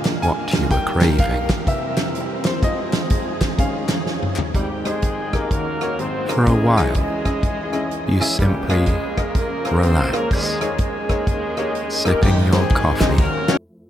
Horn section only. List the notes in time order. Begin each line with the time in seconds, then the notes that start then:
4.55 G3 C4 D#4 G4
4.86 G#3 C4 D#4 G#4
5.52 A#3 C#4 F#4 A#4
6.00 C4 D#4 F#4 C5
6.30 A#3 A#4
6.48 G#3 D#4 E4 G#4
6.96 G#3 D#4 E4 G#4
8.40 G3 A#3 G4
8.70 G#3 F4 G#4
9.18 A#3 F4 A#4
9.84 C4 C5
10.15 A#3 A#4
10.32 G#3 C#4 G#4
10.79 G#3 C#4 G#4
12.05 A#3 A#4
12.23 G3 C4 D#4 G4
12.53 G#3 C4 D#4 G#4
13.19 A#3 C#4 F#4 A#4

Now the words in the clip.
what you were craving. For a while, you simply relax, sipping your coffee